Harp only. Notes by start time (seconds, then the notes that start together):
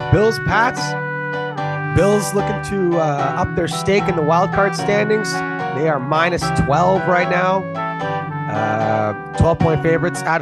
Already playing: D3
0.24 D3
0.50 F#3
0.77 D3
1.06 B3
1.59 D3
1.86 D3
2.12 G3
2.38 D3
2.66 B3
3.19 E3
3.46 E3
3.71 G3
3.98 E3
4.26 B3
4.79 C#3
5.06 C#3
5.34 F#3
5.60 C#3
5.88 A#3
6.41 E3
6.69 E3
6.95 G3
7.22 E3
7.49 C#4
8.01 D3
8.29 D3
8.55 G3
8.80 D3
9.09 B3
9.60 C#3
9.88 C#3
10.15 F#3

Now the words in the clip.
Bills, Pats. Bills looking to uh, up their stake in the wild card standings. They are minus 12 right now. Uh, 12 point favorites at